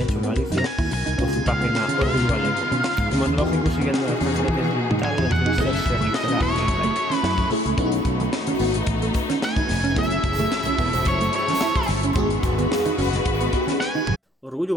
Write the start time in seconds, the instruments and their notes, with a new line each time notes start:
Already playing: fm electric piano C4 D#4 F#4 A#4
0.08 fretless electric bass G#2, kick, closed hi-hat
0.23 clean electric guitar B3, closed hi-hat, muted conga
0.36 muted clean electric guitar stroke, kick, closed hi-hat
0.50 fretless electric bass F#2, clean electric guitar D#4, snare, closed hi-hat, high conga
0.58 lead electric guitar A#5
0.63 lead electric guitar G#5, snare, muted conga
0.79 fretless electric bass D#2, clean electric guitar E4, kick, closed hi-hat
0.91 fretless electric bass B1, lead electric guitar G#5, muted clean electric guitar stroke, open hi-hat, low conga
1.06 fretless electric bass C2, clean electric guitar D#4, closed hi-hat
1.18 fretless electric bass C#2, string section C#3 B3 D#4 F4, fm electric piano B3 D#4 F4 G4, clean electric guitar C#4, kick, closed hi-hat
1.27 fm electric piano G#4
1.33 closed hi-hat
1.46 fretless electric bass C#2, lead electric guitar F5, muted clean electric guitar stroke, kick, closed hi-hat
1.61 clean electric guitar B3, closed hi-hat, high conga
1.74 muted clean electric guitar stroke, snare, muted conga
1.88 clean electric guitar C#4, closed hi-hat, muted conga, high conga
2.01 fretless electric bass C#2, clean electric guitar B3, lead electric guitar F5, kick, open hi-hat
2.17 snare, closed hi-hat, low conga
2.29 fretless electric bass C#3, kick, closed hi-hat, muted conga
2.43 clean electric guitar G#3, closed hi-hat, muted conga
2.56 muted clean electric guitar stroke, closed hi-hat
2.71 fretless electric bass B2, clean electric guitar C#4, closed hi-hat, high conga
2.84 clean electric guitar F4, snare, muted conga
2.98 fretless electric bass G#2, kick, closed hi-hat, muted conga
3.10 fretless electric bass D2, muted clean electric guitar stroke, snare, open hi-hat, low conga
3.26 fretless electric bass D#2, clean electric guitar C#4, closed hi-hat
3.38 fretless electric bass E2, string section E3 D#4 F#4 G#4, fm electric piano B3 D#4 F#4 G4, clean electric guitar E4, kick, closed hi-hat
3.46 fm electric piano G#4
3.53 closed hi-hat, muted conga
3.66 fretless electric bass E2, muted clean electric guitar stroke, kick, closed hi-hat
3.81 clean electric guitar B3, closed hi-hat, high conga
3.93 muted clean electric guitar stroke, snare, muted conga
4.08 clean electric guitar D#4, closed hi-hat, muted conga, high conga
4.21 fretless electric bass E2, clean electric guitar C#4, open hi-hat
4.36 closed hi-hat, low conga
4.48 fretless electric bass E3, kick, high tom, muted conga
4.64 clean electric guitar B3, muted conga
4.76 muted clean electric guitar stroke
4.91 fretless electric bass G#2, clean electric guitar D#4, mid tom, high conga
5.03 lead electric guitar G#5, mid tom, muted conga
5.18 fretless electric bass E2, clean electric guitar E4, mid tom, muted conga, high conga
5.30 fretless electric bass E2, lead electric guitar F#5, muted clean electric guitar stroke, floor tom, low conga
5.46 fretless electric bass F2, clean electric guitar D#4, floor tom
5.58 fretless electric bass F#1, string section F#3 A3 E4, fm electric piano A3 C#4 E4 G#4, clean electric guitar B3, lead electric guitar E5, kick, crash, muted conga
5.73 closed hi-hat, muted conga
5.86 fretless electric bass F#1, muted clean electric guitar stroke, kick, closed hi-hat
5.99 clean electric guitar A3, closed hi-hat, high conga
6.13 lead electric guitar D#5, muted clean electric guitar stroke, snare
6.28 clean electric guitar C#4, closed hi-hat, high conga
6.41 fretless electric bass E1, clean electric guitar B3, lead electric guitar C#5, kick, open hi-hat
6.55 snare, closed hi-hat, low conga
6.68 fretless electric bass F#1, kick, closed hi-hat, muted conga
6.83 clean electric guitar A3, closed hi-hat
6.96 muted clean electric guitar stroke, closed hi-hat
7.10 clean electric guitar C#4, snare, closed hi-hat, high conga
7.16 lead electric guitar B4
7.23 fretless electric bass F#2, clean electric guitar E4, snare
7.38 kick, closed hi-hat, muted conga, high conga
7.50 fm electric piano A3 C#4 E4 G#4, muted clean electric guitar stroke, open hi-hat, low conga
7.66 fretless electric bass C#2, clean electric guitar A3, closed hi-hat
7.77 fretless electric bass B1, fm electric piano A3 C#4 D#4 E4, string section A3 B3 D#4, clean electric guitar B3, kick, closed hi-hat, muted conga
7.86 fm electric piano F#4
7.92 closed hi-hat, muted conga
8.05 fretless electric bass B1, muted clean electric guitar stroke, kick, closed hi-hat
8.20 clean electric guitar A3, closed hi-hat, high conga
8.32 muted clean electric guitar stroke, snare, muted conga
8.47 clean electric guitar C#4, closed hi-hat, muted conga, high conga
8.59 fretless electric bass G#1, clean electric guitar B3, open hi-hat
8.74 closed hi-hat, low conga
8.87 fretless electric bass A1, kick, closed hi-hat, muted conga
9.02 clean electric guitar A3, closed hi-hat
9.14 muted clean electric guitar stroke, kick, closed hi-hat
9.29 clean electric guitar C#4, snare, closed hi-hat, high conga
9.42 lead electric guitar G#5, snare
9.56 clean electric guitar D#4, kick, closed hi-hat, muted conga, high conga
9.68 fretless electric bass F1, muted clean electric guitar stroke, snare, open hi-hat, low conga
9.84 clean electric guitar C#4, closed hi-hat
9.95 fretless electric bass F#1, string section F#3 A3 E4, fm electric piano A3 C#4 E4 G#4, clean electric guitar B3, lead electric guitar E5, kick, closed hi-hat
10.11 closed hi-hat, muted conga
10.24 fretless electric bass F#1, muted clean electric guitar stroke, kick, closed hi-hat
10.39 clean electric guitar A3, closed hi-hat, high conga
10.52 muted clean electric guitar stroke, snare, muted conga
10.65 clean electric guitar C#4, closed hi-hat, high conga
10.78 fretless electric bass E1, clean electric guitar B3, kick, open hi-hat
10.93 closed hi-hat, low conga
11.05 fretless electric bass F#1, lead electric guitar C#5, kick, closed hi-hat
11.21 clean electric guitar A3, closed hi-hat
11.33 lead electric guitar C#5, muted clean electric guitar stroke, closed hi-hat
11.48 clean electric guitar C#4, snare, closed hi-hat, high conga
11.61 clean electric guitar E4, snare, muted conga
11.75 kick, closed hi-hat, high conga
11.88 fretless electric bass G1, muted clean electric guitar stroke, snare, open hi-hat, low conga
12.03 clean electric guitar C#4, closed hi-hat
12.15 fretless electric bass G#1, string section G#3 F#4 B4, clean electric guitar G#3, fm electric piano B3 D#4 F#4 G#4, kick, closed hi-hat, low conga
12.30 closed hi-hat
12.43 fretless electric bass G#1, muted clean electric guitar stroke, kick, closed hi-hat
12.58 clean electric guitar B3, closed hi-hat, high conga
12.71 muted clean electric guitar stroke, snare
12.86 clean electric guitar D#4, closed hi-hat, muted conga, high conga
12.98 fretless electric bass F#1, clean electric guitar C#4, open hi-hat
13.13 snare, closed hi-hat, low conga
13.25 fretless electric bass G#1, kick, closed hi-hat, muted conga
13.40 clean electric guitar B3, closed hi-hat, muted conga
13.53 fm electric piano B3 D#4 F#4 G4, muted clean electric guitar stroke, kick, closed hi-hat
13.61 fm electric piano G#4
13.67 clean electric guitar C#4, snare, closed hi-hat, high conga
13.80 lead electric guitar G#5, snare, muted conga
13.95 clean electric guitar D#4, high conga
14.07 fretless electric bass F1, muted clean electric guitar stroke, mid tom, low conga